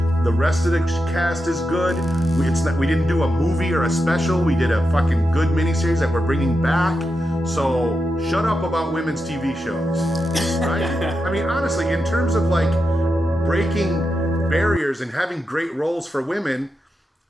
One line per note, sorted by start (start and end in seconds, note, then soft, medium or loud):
0.00 8.14 E2 medium
0.00 8.14 E3 medium
8.14 14.77 E2 medium
8.14 14.77 E3 medium
8.14 14.77 E4 medium
8.14 14.77 C#5 medium
9.24 14.77 G4 medium
12.48 14.77 C#5 medium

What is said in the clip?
The rest of the cast is good. We, it's not. We didn't do a movie or a special. We did a fucking good miniseries that we're bringing back. So shut up about women's TV shows." Right? I mean, honestly, in terms of like breaking barriers and having great roles for women,